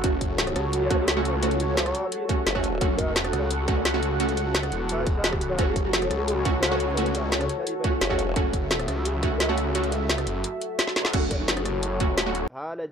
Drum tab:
CC |----------------|----------------|----------------|----------------|
HH |x-x-xxx-x-x-x-x-|xxx-xxx-x-x-x-x-|x-x-xxx-x-x-x-x-|xxx-xxx-x-x-x-x-|
SD |----orr-----o---|----or------or--|----orr-----o---|----or------or--|
BD |o-o-------o-----|----------o--o--|o-o-------o-----|----------o--o--|

CC |----------------|----------------|----------------|----------------|
HH |x-x-xxx-x-x-x-x-|xxx-xxx-x-x-x-x-|x-x-xxx-x-x-x-x-|xxx-xxx-x-x-x-xx|
SD |----orr-----o---|----or------or--|----orr-----o---|----or------oooo|
BD |o-o-------o-----|----------o--o--|o-o-------o-----|----------------|

CC |x---------------|
HH |x-x-xxx-x-x-x-x-|
SD |----orr-----o---|
BD |o-o-------o-----|